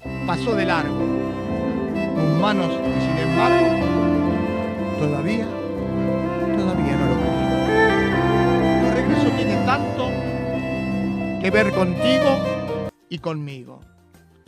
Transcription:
<<
  \new Staff \with { instrumentName = "Violin" } { \time 3/4 \key c \major \tempo 4 = 126 e''4 d''4 c''4~ | c''4 e''8 d''8 c''4 | e''2 d''4 | c''4 c''4 e''8 d''8 |
c''2 f''4 | g''2 g''4 | g''8 f''8 e''4 f''4 | e''4 e''4. r8 |
\key c \minor c''8 d''8 ees''8 d''8 c''8 bes'8 | }
  \new Staff \with { instrumentName = "Cello" } { \time 3/4 \key c \major c'4 e'8 d'8 c'4 | a4 g4 c'4 | c'4 f'8 e'8 d'4 | a4 g4 r4 |
e'4 f'8 e'8 d'4 | e'4 a'8 g'8 f'4 | e'4 d'8 c'8 b8 b8 | b4 c'4 r4 |
\key c \minor g4 f4 ees4 | }
  \new Staff \with { instrumentName = "Grand piano" } { \time 3/4 \key c \major \tuplet 3/2 { c,8 c'8 g'8 e'8 c'8 g,8 e'8 g'8 e'8 } | \tuplet 3/2 { e,8 c'8 g'8 e'8 c'8 e8 e'8 g'8 e'8 } | \tuplet 3/2 { c,8 c'8 g'8 e'8 c'8 g,8 f,8 a8 <f' a'>8 } | \tuplet 3/2 { g,8 g8 c''8 e'8 g8 e8 g,8 g8 <d' b'>8 } |
\tuplet 3/2 { c,8 g8 c''8 e'8 g8 g,8 d,8 f8 <f' b'>8 } | \tuplet 3/2 { c,8 g8 c''8 e'8 g8 g,8 c,8 g8 <d' b'>8 } | \tuplet 3/2 { c,8 g8 <e' c''>8 a,8 c'8 <e' c''>8 g,8 g8 <f' d''>8 } | \tuplet 3/2 { c,8 g8 e''8 e'8 g8 g,8 e'8 e''8 e'8 } |
\key c \minor c,8 g,8 ees'8 g,8 ees'8 g,8 | }
>>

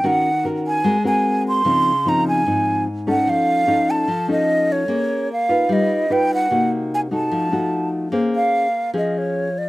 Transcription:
<<
  \new Staff \with { instrumentName = "Flute" } { \time 4/4 \key bes \minor \tempo 4 = 148 ges''4 r8 aes''4 aes''4 c'''8~ | c'''4 bes''8 aes''4. r8 ges''8 | f''4. a''4 ees''4 cis''8~ | cis''4 f''4 dis''4 g''8 ges''8~ |
ges''8 r8 aes''8 a''2 r8 | r8 f''4. ees''8 des''4 d''8 | }
  \new Staff \with { instrumentName = "Nylon-string guitar" } { \time 4/4 \key bes \minor << { <des' ges' bes'>8 r8 <des' ges' bes'>4 <c' ges' bes'>8 <c' ges' bes'>4. | <f c' ees'>8 r8 <f c' ees'>4 <f c' ees'>4 r8 <des' ees' a'>8~ | <des' ees' a'>4 <cis' ees' a'>4 r8 <cis' ees' a'>4. | <des' aes'>4 r8 <ees' f' ces''>4. <dis' f' b'>4 |
<bes ees' ges'>4. <a ees' ges'>4 <a ees' ges'>4. | <des' aes' c''>4. r8 <des' aes'>4. r8 | } \\ { ees2 aes2 | des2 aes,2 | f2 f2 | bes2 g2 |
c2 f2 | bes2 f2 | } >> }
>>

